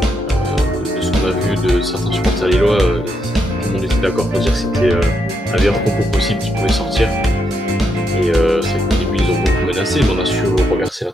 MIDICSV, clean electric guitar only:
0, 0, Header, 1, 3, 480
1, 0, Start_track
1, 0, Tempo, 555556
1, 500, Time_signature, 4, 2, 24, 8
1, 9404, End_track
2, 0, Start_track
2, 0, Title_t, "Clean electric guitar"
2, 0, Program_c, 0, 27
2, 265, Note_on_c, 0, 69, 71
2, 271, Note_on_c, 0, 72, 73
2, 278, Note_on_c, 0, 79, 79
2, 385, Note_off_c, 0, 79, 0
2, 395, Note_on_c, 0, 79, 58
2, 396, Note_off_c, 0, 72, 0
2, 401, Note_off_c, 0, 69, 0
2, 406, Note_on_c, 0, 72, 62
2, 411, Note_on_c, 0, 69, 50
2, 490, Note_off_c, 0, 69, 0
2, 494, Note_on_c, 0, 66, 77
2, 501, Note_off_c, 0, 79, 0
2, 502, Note_off_c, 0, 72, 0
2, 505, Note_on_c, 0, 75, 100
2, 506, Note_on_c, 0, 69, 79
2, 624, Note_off_c, 0, 75, 0
2, 630, Note_off_c, 0, 69, 0
2, 692, Note_off_c, 0, 66, 0
2, 738, Note_on_c, 0, 66, 67
2, 744, Note_on_c, 0, 69, 70
2, 753, Note_on_c, 0, 75, 77
2, 863, Note_off_c, 0, 75, 0
2, 871, Note_off_c, 0, 69, 0
2, 873, Note_on_c, 0, 75, 60
2, 881, Note_off_c, 0, 66, 0
2, 881, Note_on_c, 0, 69, 59
2, 891, Note_on_c, 0, 66, 51
2, 964, Note_off_c, 0, 66, 0
2, 971, Note_off_c, 0, 69, 0
2, 979, Note_off_c, 0, 75, 0
2, 1118, Note_on_c, 0, 75, 76
2, 1127, Note_on_c, 0, 69, 72
2, 1131, Note_on_c, 0, 66, 61
2, 1215, Note_off_c, 0, 66, 0
2, 1223, Note_off_c, 0, 69, 0
2, 1225, Note_on_c, 0, 66, 53
2, 1229, Note_off_c, 0, 75, 0
2, 1234, Note_on_c, 0, 69, 52
2, 1240, Note_on_c, 0, 75, 65
2, 1344, Note_off_c, 0, 75, 0
2, 1351, Note_off_c, 0, 69, 0
2, 1382, Note_off_c, 0, 66, 0
2, 1457, Note_on_c, 0, 66, 77
2, 1460, Note_on_c, 0, 69, 83
2, 1470, Note_on_c, 0, 75, 86
2, 1581, Note_off_c, 0, 75, 0
2, 1593, Note_off_c, 0, 69, 0
2, 1653, Note_off_c, 0, 66, 0
2, 1817, Note_on_c, 0, 77, 55
2, 1826, Note_on_c, 0, 69, 48
2, 1830, Note_on_c, 0, 66, 47
2, 1923, Note_off_c, 0, 66, 0
2, 1928, Note_off_c, 0, 69, 0
2, 1938, Note_off_c, 0, 77, 0
2, 2169, Note_on_c, 0, 62, 75
2, 2176, Note_on_c, 0, 69, 68
2, 2182, Note_on_c, 0, 74, 77
2, 2296, Note_off_c, 0, 74, 0
2, 2302, Note_off_c, 0, 69, 0
2, 2306, Note_on_c, 0, 74, 63
2, 2307, Note_off_c, 0, 62, 0
2, 2312, Note_on_c, 0, 69, 55
2, 2317, Note_on_c, 0, 62, 53
2, 2396, Note_off_c, 0, 62, 0
2, 2405, Note_off_c, 0, 69, 0
2, 2407, Note_on_c, 0, 62, 78
2, 2415, Note_on_c, 0, 69, 78
2, 2417, Note_off_c, 0, 74, 0
2, 2420, Note_on_c, 0, 72, 82
2, 2536, Note_off_c, 0, 72, 0
2, 2544, Note_off_c, 0, 69, 0
2, 2608, Note_off_c, 0, 62, 0
2, 2646, Note_on_c, 0, 62, 68
2, 2652, Note_on_c, 0, 69, 72
2, 2661, Note_on_c, 0, 72, 73
2, 2765, Note_off_c, 0, 72, 0
2, 2773, Note_off_c, 0, 69, 0
2, 2775, Note_on_c, 0, 72, 64
2, 2779, Note_off_c, 0, 62, 0
2, 2784, Note_on_c, 0, 69, 53
2, 2790, Note_on_c, 0, 62, 49
2, 2871, Note_off_c, 0, 62, 0
2, 2879, Note_off_c, 0, 69, 0
2, 2884, Note_off_c, 0, 72, 0
2, 3018, Note_on_c, 0, 72, 81
2, 3028, Note_on_c, 0, 69, 63
2, 3030, Note_on_c, 0, 62, 63
2, 3116, Note_off_c, 0, 62, 0
2, 3125, Note_off_c, 0, 69, 0
2, 3126, Note_on_c, 0, 62, 58
2, 3128, Note_off_c, 0, 72, 0
2, 3135, Note_on_c, 0, 69, 64
2, 3138, Note_on_c, 0, 72, 59
2, 3245, Note_off_c, 0, 72, 0
2, 3257, Note_off_c, 0, 69, 0
2, 3292, Note_off_c, 0, 62, 0
2, 3360, Note_on_c, 0, 62, 75
2, 3362, Note_on_c, 0, 69, 81
2, 3369, Note_on_c, 0, 72, 94
2, 3478, Note_off_c, 0, 72, 0
2, 3486, Note_off_c, 0, 69, 0
2, 3565, Note_off_c, 0, 62, 0
2, 3723, Note_on_c, 0, 74, 46
2, 3736, Note_on_c, 0, 69, 44
2, 3739, Note_on_c, 0, 62, 44
2, 3841, Note_off_c, 0, 62, 0
2, 3844, Note_off_c, 0, 69, 0
2, 3856, Note_off_c, 0, 74, 0
2, 4087, Note_on_c, 0, 62, 61
2, 4093, Note_on_c, 0, 69, 79
2, 4098, Note_on_c, 0, 74, 77
2, 4211, Note_off_c, 0, 74, 0
2, 4216, Note_off_c, 0, 69, 0
2, 4220, Note_off_c, 0, 62, 0
2, 4222, Note_on_c, 0, 74, 62
2, 4226, Note_on_c, 0, 69, 54
2, 4230, Note_on_c, 0, 62, 53
2, 4322, Note_off_c, 0, 69, 0
2, 4325, Note_on_c, 0, 67, 85
2, 4326, Note_off_c, 0, 74, 0
2, 4330, Note_on_c, 0, 73, 86
2, 4337, Note_on_c, 0, 77, 100
2, 4370, Note_off_c, 0, 62, 0
2, 4459, Note_off_c, 0, 77, 0
2, 4464, Note_off_c, 0, 73, 0
2, 4528, Note_off_c, 0, 67, 0
2, 4574, Note_on_c, 0, 67, 67
2, 4579, Note_on_c, 0, 73, 64
2, 4589, Note_on_c, 0, 77, 70
2, 4688, Note_off_c, 0, 77, 0
2, 4694, Note_off_c, 0, 73, 0
2, 4699, Note_on_c, 0, 77, 57
2, 4704, Note_off_c, 0, 67, 0
2, 4705, Note_on_c, 0, 73, 56
2, 4714, Note_on_c, 0, 67, 53
2, 4798, Note_off_c, 0, 67, 0
2, 4805, Note_off_c, 0, 73, 0
2, 4809, Note_off_c, 0, 77, 0
2, 4934, Note_on_c, 0, 77, 79
2, 4939, Note_on_c, 0, 73, 63
2, 4951, Note_on_c, 0, 67, 63
2, 5033, Note_off_c, 0, 67, 0
2, 5040, Note_off_c, 0, 73, 0
2, 5043, Note_on_c, 0, 67, 57
2, 5047, Note_off_c, 0, 77, 0
2, 5050, Note_on_c, 0, 73, 64
2, 5057, Note_on_c, 0, 77, 65
2, 5172, Note_off_c, 0, 77, 0
2, 5180, Note_off_c, 0, 73, 0
2, 5212, Note_off_c, 0, 67, 0
2, 5295, Note_on_c, 0, 67, 91
2, 5300, Note_on_c, 0, 73, 91
2, 5306, Note_on_c, 0, 77, 92
2, 5428, Note_off_c, 0, 77, 0
2, 5437, Note_off_c, 0, 73, 0
2, 5494, Note_off_c, 0, 67, 0
2, 5656, Note_on_c, 0, 79, 58
2, 5661, Note_on_c, 0, 73, 51
2, 5671, Note_on_c, 0, 67, 50
2, 5764, Note_off_c, 0, 67, 0
2, 5770, Note_off_c, 0, 73, 0
2, 5779, Note_off_c, 0, 79, 0
2, 6004, Note_on_c, 0, 67, 72
2, 6012, Note_on_c, 0, 73, 85
2, 6018, Note_on_c, 0, 79, 72
2, 6126, Note_off_c, 0, 79, 0
2, 6136, Note_off_c, 0, 67, 0
2, 6136, Note_on_c, 0, 79, 57
2, 6137, Note_off_c, 0, 73, 0
2, 6146, Note_on_c, 0, 67, 46
2, 6147, Note_on_c, 0, 73, 58
2, 6244, Note_off_c, 0, 67, 0
2, 6248, Note_on_c, 0, 69, 83
2, 6252, Note_off_c, 0, 73, 0
2, 6255, Note_on_c, 0, 72, 84
2, 6257, Note_off_c, 0, 79, 0
2, 6260, Note_on_c, 0, 77, 83
2, 6372, Note_off_c, 0, 77, 0
2, 6382, Note_off_c, 0, 72, 0
2, 6450, Note_off_c, 0, 69, 0
2, 6489, Note_on_c, 0, 69, 73
2, 6497, Note_on_c, 0, 72, 71
2, 6497, Note_on_c, 0, 77, 69
2, 6621, Note_off_c, 0, 77, 0
2, 6624, Note_off_c, 0, 72, 0
2, 6631, Note_on_c, 0, 77, 63
2, 6632, Note_off_c, 0, 69, 0
2, 6634, Note_on_c, 0, 72, 57
2, 6642, Note_on_c, 0, 69, 55
2, 6723, Note_off_c, 0, 69, 0
2, 6731, Note_off_c, 0, 72, 0
2, 6733, Note_off_c, 0, 77, 0
2, 6867, Note_on_c, 0, 77, 73
2, 6871, Note_on_c, 0, 72, 63
2, 6877, Note_on_c, 0, 69, 63
2, 6956, Note_off_c, 0, 69, 0
2, 6965, Note_off_c, 0, 72, 0
2, 6967, Note_off_c, 0, 77, 0
2, 6967, Note_on_c, 0, 69, 63
2, 6975, Note_on_c, 0, 72, 67
2, 6978, Note_on_c, 0, 77, 59
2, 7095, Note_off_c, 0, 77, 0
2, 7107, Note_off_c, 0, 72, 0
2, 7134, Note_off_c, 0, 69, 0
2, 7463, Note_on_c, 0, 69, 75
2, 7471, Note_on_c, 0, 72, 86
2, 7479, Note_on_c, 0, 77, 95
2, 7590, Note_off_c, 0, 77, 0
2, 7598, Note_off_c, 0, 72, 0
2, 7658, Note_off_c, 0, 69, 0
2, 7933, Note_on_c, 0, 69, 77
2, 7943, Note_on_c, 0, 72, 81
2, 7949, Note_on_c, 0, 79, 85
2, 8058, Note_off_c, 0, 79, 0
2, 8062, Note_off_c, 0, 72, 0
2, 8067, Note_off_c, 0, 69, 0
2, 8068, Note_on_c, 0, 79, 60
2, 8072, Note_on_c, 0, 72, 57
2, 8078, Note_on_c, 0, 69, 53
2, 8172, Note_off_c, 0, 69, 0
2, 8176, Note_on_c, 0, 66, 98
2, 8179, Note_off_c, 0, 72, 0
2, 8183, Note_on_c, 0, 69, 102
2, 8188, Note_off_c, 0, 79, 0
2, 8191, Note_on_c, 0, 75, 98
2, 8310, Note_off_c, 0, 75, 0
2, 8318, Note_off_c, 0, 69, 0
2, 8374, Note_off_c, 0, 66, 0
2, 8426, Note_on_c, 0, 66, 63
2, 8434, Note_on_c, 0, 69, 71
2, 8442, Note_on_c, 0, 75, 74
2, 8543, Note_off_c, 0, 75, 0
2, 8552, Note_off_c, 0, 69, 0
2, 8553, Note_on_c, 0, 75, 57
2, 8560, Note_off_c, 0, 66, 0
2, 8562, Note_on_c, 0, 69, 59
2, 8570, Note_on_c, 0, 66, 48
2, 8649, Note_off_c, 0, 66, 0
2, 8651, Note_off_c, 0, 69, 0
2, 8656, Note_off_c, 0, 75, 0
2, 8786, Note_on_c, 0, 75, 73
2, 8793, Note_on_c, 0, 69, 64
2, 8801, Note_on_c, 0, 66, 64
2, 8878, Note_off_c, 0, 66, 0
2, 8885, Note_off_c, 0, 69, 0
2, 8889, Note_on_c, 0, 66, 60
2, 8892, Note_off_c, 0, 75, 0
2, 8895, Note_on_c, 0, 69, 65
2, 8903, Note_on_c, 0, 75, 72
2, 9016, Note_off_c, 0, 75, 0
2, 9023, Note_off_c, 0, 69, 0
2, 9054, Note_off_c, 0, 66, 0
2, 9138, Note_on_c, 0, 66, 88
2, 9146, Note_on_c, 0, 69, 92
2, 9151, Note_on_c, 0, 75, 84
2, 9259, Note_off_c, 0, 75, 0
2, 9271, Note_off_c, 0, 69, 0
2, 9334, Note_off_c, 0, 66, 0
2, 9404, End_track
3, 0, Start_track
3, 0, Title_t, "Muted clean electric guitar strokes"
3, 19, Note_on_c, 9, 29, 35
3, 105, Note_off_c, 9, 29, 0
3, 158, Note_on_c, 9, 29, 44
3, 244, Note_off_c, 9, 29, 0
3, 635, Note_on_c, 9, 29, 45
3, 721, Note_off_c, 9, 29, 0
3, 975, Note_on_c, 9, 29, 32
3, 1061, Note_off_c, 9, 29, 0
3, 1355, Note_on_c, 9, 29, 36
3, 1441, Note_off_c, 9, 29, 0
3, 1591, Note_on_c, 9, 29, 42
3, 1678, Note_off_c, 9, 29, 0
3, 1690, Note_on_c, 9, 29, 41
3, 1777, Note_off_c, 9, 29, 0
3, 2069, Note_on_c, 9, 29, 36
3, 2155, Note_off_c, 9, 29, 0
3, 2546, Note_on_c, 9, 29, 53
3, 2633, Note_off_c, 9, 29, 0
3, 2881, Note_on_c, 9, 29, 40
3, 2967, Note_off_c, 9, 29, 0
3, 3255, Note_on_c, 9, 29, 49
3, 3341, Note_off_c, 9, 29, 0
3, 3488, Note_on_c, 9, 29, 39
3, 3574, Note_off_c, 9, 29, 0
3, 3603, Note_on_c, 9, 29, 35
3, 3689, Note_off_c, 9, 29, 0
3, 3852, Note_on_c, 9, 29, 37
3, 3938, Note_off_c, 9, 29, 0
3, 3981, Note_on_c, 9, 29, 39
3, 4067, Note_off_c, 9, 29, 0
3, 4470, Note_on_c, 9, 29, 56
3, 4556, Note_off_c, 9, 29, 0
3, 4808, Note_on_c, 9, 29, 36
3, 4894, Note_off_c, 9, 29, 0
3, 5182, Note_on_c, 9, 29, 36
3, 5268, Note_off_c, 9, 29, 0
3, 5438, Note_on_c, 9, 29, 48
3, 5524, Note_off_c, 9, 29, 0
3, 5538, Note_on_c, 9, 29, 33
3, 5624, Note_off_c, 9, 29, 0
3, 5774, Note_on_c, 9, 29, 40
3, 5861, Note_off_c, 9, 29, 0
3, 5910, Note_on_c, 9, 29, 42
3, 5996, Note_off_c, 9, 29, 0
3, 6382, Note_on_c, 9, 29, 42
3, 6469, Note_off_c, 9, 29, 0
3, 6734, Note_on_c, 9, 29, 45
3, 6820, Note_off_c, 9, 29, 0
3, 7105, Note_on_c, 9, 29, 37
3, 7192, Note_off_c, 9, 29, 0
3, 7353, Note_on_c, 9, 29, 45
3, 7440, Note_off_c, 9, 29, 0
3, 7601, Note_on_c, 9, 29, 45
3, 7687, Note_off_c, 9, 29, 0
3, 7706, Note_on_c, 9, 29, 34
3, 7792, Note_off_c, 9, 29, 0
3, 7836, Note_on_c, 9, 29, 44
3, 7922, Note_off_c, 9, 29, 0
3, 8320, Note_on_c, 9, 29, 49
3, 8407, Note_off_c, 9, 29, 0
3, 8659, Note_on_c, 9, 29, 33
3, 8746, Note_off_c, 9, 29, 0
3, 9027, Note_on_c, 9, 29, 45
3, 9113, Note_off_c, 9, 29, 0
3, 9269, Note_on_c, 9, 29, 44
3, 9356, Note_off_c, 9, 29, 0
3, 9371, Note_on_c, 9, 29, 44
3, 9404, Note_off_c, 9, 29, 0
3, 9404, End_track
0, 0, End_of_file